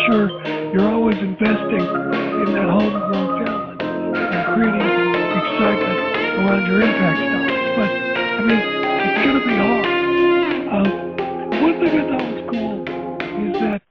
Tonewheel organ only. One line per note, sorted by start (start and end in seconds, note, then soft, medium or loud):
0.00 0.13 D#5 medium
0.12 0.20 C#5 medium
0.29 0.37 C5 medium
0.46 1.08 A#4 medium
1.45 2.42 F3 medium
1.45 2.42 G#3 soft
1.45 2.43 C#4 medium
1.45 1.63 D#5 medium
1.62 1.79 C#5 medium
1.79 1.96 D#5 medium
1.94 2.12 F5 loud
2.11 2.29 C#5 medium
2.27 2.46 D#5 loud
2.44 2.76 F3 soft
2.44 2.76 G#3 soft
2.44 2.76 C#4 medium
2.44 2.62 C#5 medium
2.61 2.79 C5 medium
2.78 2.96 C#5 medium
2.95 3.13 D#5 medium
3.12 3.30 C5 medium
3.29 3.61 D#5 medium
3.79 4.24 F3 medium
3.79 4.24 A3 soft
3.79 4.25 C4 medium
4.12 4.75 F5 loud
4.73 4.80 C5 medium
4.80 5.15 A#4 medium
5.14 5.29 C5 loud
5.31 5.46 D#5 medium
5.47 5.65 C#5 medium
5.65 6.12 C5 medium
6.14 8.45 A#2 medium
6.14 8.46 F3 medium
6.14 8.46 A#3 medium
8.49 10.81 F3 medium
8.49 10.81 C#4 medium
8.49 10.81 D#4 medium
10.84 13.16 F3 medium
10.84 13.16 C4 medium
10.84 13.17 G#4 medium
13.20 13.73 D3 medium
13.20 13.73 F3 medium
13.20 13.73 F4 medium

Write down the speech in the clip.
sure you're always investing in that homegrown talent and creating excitement around your Impact stars. But I mean, it's going to be hard. Um, one thing I thought was cool is that